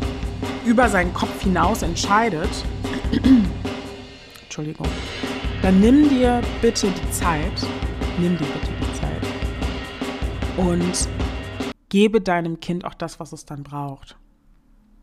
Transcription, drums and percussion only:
0.02 kick, snare, open hi-hat, shaker
0.23 kick, shaker
0.43 snare, open hi-hat, shaker
0.65 shaker
0.82 kick, snare, open hi-hat, shaker
1.03 kick, shaker
1.22 snare, open hi-hat, shaker
1.44 kick, shaker
1.63 kick, snare, open hi-hat, shaker
1.84 kick, shaker
2.04 snare, open hi-hat, shaker
2.25 shaker
2.44 kick, snare, open hi-hat, shaker
2.64 kick, shaker
2.84 snare, open hi-hat, shaker
3.04 kick, shaker
3.24 kick, snare, open hi-hat, shaker
3.45 kick, shaker
3.65 snare, open hi-hat, shaker
3.86 shaker
4.84 kick, snare, crash, shaker
5.05 shaker
5.16 shaker
5.23 snare, crash, shaker
5.44 kick, shaker
5.64 kick, snare, crash, shaker
5.84 kick, shaker
5.95 shaker
6.03 snare, crash, shaker
6.15 shaker
6.24 kick, shaker
6.34 shaker
6.43 kick, snare, crash, shaker
6.55 shaker
6.64 shaker
6.83 snare, crash, shaker
7.03 kick, shaker
7.22 kick, snare, crash, shaker
7.43 kick, shaker
7.55 shaker
7.62 snare, crash, shaker
7.74 shaker
7.82 kick, shaker
7.93 shaker
8.01 kick, snare, crash, shaker
8.14 shaker
8.24 shaker
8.34 shaker
8.42 snare, crash, shaker
8.63 kick, shaker
8.82 kick, snare, crash, shaker
9.03 kick, shaker
9.15 shaker
9.22 snare, crash, shaker
9.42 kick, shaker
9.55 shaker
9.62 kick, snare, crash, shaker
9.74 shaker
9.84 shaker
10.01 snare, crash, shaker
10.22 kick, shaker
10.34 shaker
10.42 kick, snare, crash, shaker
10.62 kick, shaker
10.81 snare, crash, shaker
11.01 kick, shaker
11.14 shaker
11.20 kick, snare, crash, shaker
11.34 shaker
11.43 shaker
11.53 shaker
11.60 snare, crash, shaker

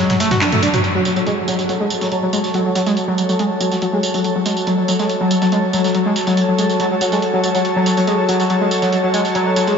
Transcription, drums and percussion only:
0.10 snare, closed hi-hat, mid tom
0.20 snare, closed hi-hat, open hi-hat, tambourine
0.31 snare, closed hi-hat, mid tom, tambourine
0.41 snare, clap, closed hi-hat, high tom, tambourine
0.52 closed hi-hat, mid tom, high tom
0.63 closed hi-hat, open hi-hat, tambourine
0.74 closed hi-hat, mid tom, tambourine
0.84 closed hi-hat, tambourine
1.05 snare, closed hi-hat, tambourine
1.16 tambourine
1.27 closed hi-hat, tambourine
1.48 closed hi-hat, tambourine
1.59 snare, tambourine
1.69 closed hi-hat, tambourine
1.90 closed hi-hat, tambourine
2.01 snare, tambourine
2.12 closed hi-hat, tambourine
2.33 closed hi-hat, tambourine
2.44 snare, tambourine
2.54 closed hi-hat, tambourine
2.75 snare, closed hi-hat, tambourine
2.86 snare, tambourine
2.97 closed hi-hat, tambourine
3.18 closed hi-hat, tambourine
3.29 tambourine
3.39 closed hi-hat, tambourine
3.61 closed hi-hat, tambourine
3.72 snare, tambourine
3.82 closed hi-hat, tambourine
4.03 closed hi-hat, tambourine
4.14 closed hi-hat, tambourine
4.24 closed hi-hat, tambourine
4.46 snare, closed hi-hat, tambourine
4.57 tambourine
4.67 closed hi-hat, tambourine
4.88 closed hi-hat, tambourine
4.99 snare, tambourine
5.09 closed hi-hat, tambourine
5.31 closed hi-hat, tambourine
5.42 snare, tambourine
5.52 closed hi-hat, tambourine
5.73 closed hi-hat, tambourine
5.84 snare, tambourine
5.95 closed hi-hat, tambourine
6.16 snare, closed hi-hat, tambourine
6.27 snare, tambourine
6.37 closed hi-hat, tambourine
6.58 closed hi-hat, tambourine
6.69 tambourine
6.80 closed hi-hat, tambourine
7.01 closed hi-hat, tambourine
7.12 snare, tambourine
7.22 closed hi-hat, tambourine
7.44 closed hi-hat, tambourine
7.55 closed hi-hat, tambourine
7.65 closed hi-hat, tambourine
7.86 snare, closed hi-hat, tambourine
7.97 tambourine
8.07 closed hi-hat, tambourine
8.29 closed hi-hat, tambourine
8.40 snare, tambourine
8.50 closed hi-hat, tambourine
8.71 closed hi-hat, tambourine
8.82 snare, tambourine
8.92 closed hi-hat, tambourine
9.14 closed hi-hat, tambourine
9.25 snare, tambourine
9.35 closed hi-hat, tambourine
9.56 snare, closed hi-hat, tambourine
9.67 snare, tambourine

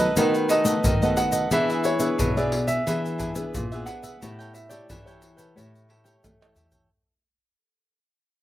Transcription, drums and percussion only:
0.16 pandeiro, shaker, surdo
0.34 pandeiro, shaker
0.49 pandeiro, shaker
0.65 pandeiro, shaker
0.84 pandeiro, shaker, surdo
1.02 pandeiro, shaker
1.17 pandeiro, shaker
1.32 pandeiro, shaker
1.51 pandeiro, shaker, surdo
1.70 pandeiro, shaker
1.84 pandeiro, shaker
2.00 pandeiro, shaker
2.19 pandeiro, shaker, surdo
2.37 pandeiro, shaker
2.52 pandeiro
2.68 pandeiro, shaker
2.87 pandeiro, shaker, surdo
3.06 pandeiro, shaker
3.19 pandeiro, shaker, surdo
3.35 pandeiro, shaker
3.54 pandeiro, shaker, surdo
3.72 pandeiro, shaker
3.87 pandeiro, shaker
4.03 pandeiro, shaker
4.22 pandeiro, shaker, surdo
4.40 pandeiro, shaker
4.55 pandeiro, shaker
4.71 pandeiro, shaker
4.90 pandeiro, shaker, surdo
5.07 pandeiro, shaker
5.22 pandeiro, shaker
5.38 pandeiro, shaker
5.58 pandeiro, shaker, surdo
5.75 pandeiro, shaker
5.90 pandeiro
6.06 pandeiro, shaker
6.24 pandeiro, tamborim, shaker, surdo
6.42 pandeiro, tamborim, shaker
6.56 surdo, pandeiro, shaker
6.72 pandeiro, shaker, surdo

